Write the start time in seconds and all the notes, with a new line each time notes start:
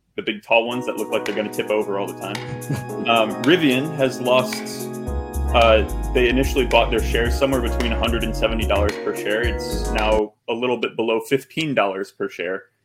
0.71 B2 G#3 B3 D#4 F#4 G#4 B4 G#5 A#5, shaker
0.98 shaker
1.10 B3 D#4, shaker
1.14 F#4 B4
1.26 G#4, finger snap, shaker
1.53 shaker
1.68 shaker
1.81 F#4, shaker
2.08 shaker
2.22 shaker
2.35 B4, finger snap, shaker
2.61 C3 A3 F#4, shaker
2.76 shaker
2.88 A3 C4 D#4 F#4 G#4, shaker
3.16 F#4, shaker
3.27 C4 D#4, shaker
3.32 F#4 D#5
3.44 finger snap, shaker
3.71 A4, shaker
3.85 shaker
3.98 shaker
4.25 G#4, shaker
4.39 shaker
4.53 finger snap, shaker
4.80 F#4, shaker
4.94 shaker
5.06 C#2 C#3 B3 D#4 F4 G#4 B4 F5, kick, shaker
5.34 C#2, shaker
5.46 B3 D#4, shaker
5.50 F4 A#5
5.62 G#4, finger snap, shaker
5.89 G#1, shaker
6.03 shaker
6.16 F4, shaker
6.30 G#1
6.43 kick, shaker
6.58 shaker
6.70 B4, finger snap, shaker
6.98 B1, shaker
7.12 G#1, shaker
7.25 B1 A#3 C#4 D#4 F#4 A#4 F5, kick, shaker
7.52 B1 F4, kick, shaker
7.65 C#4 D#4, shaker
7.69 C#5 F5
7.80 finger snap, shaker
8.07 F#1 A#4, kick, shaker
8.21 shaker
8.34 shaker
8.48 F#1
8.62 F#4, kick, shaker
8.76 D#2, finger snap, shaker
8.89 A#4, finger snap, shaker
9.16 F4, shaker
9.30 shaker
9.43 G#1 B2 G#3 B3 D#4 F#4 A#4 B4, kick, shaker
9.70 G#1 G#4, high conga, shaker
9.82 B3 D#4, open hi-hat, shaker
9.87 F#4 B4
9.98 finger snap, shaker
10.12 open hi-hat, high conga